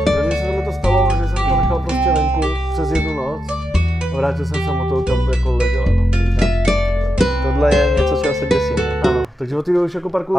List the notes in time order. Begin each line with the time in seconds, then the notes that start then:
Already playing: D2 A4
0.07 D5
0.31 F#4
0.83 G1 G4
1.10 B4
1.36 G4
1.63 C2
1.89 C4
2.16 C4
2.42 G4
2.95 D2 A4
3.49 D5
3.74 E2 F#4
4.01 B4
4.54 G4
5.07 B1 B4
5.33 E5
5.60 B4
5.86 F1
6.13 F4
6.39 F4 E5
6.65 A4 D5
7.18 C2 C4 B4
7.71 C5 E5
7.97 D2 G4
8.24 A4
8.51 B4
8.77 F#4 A4
9.04 F#4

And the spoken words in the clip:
Protože mně se tohle to stalo, že jsem to nechal prostě venku přes jednu noc a vrátil jsem se a motorka jako ležela, no. Takže... No. Tohle je něco, čeho se děsím, no. Ano, takže od té už jako parkuju.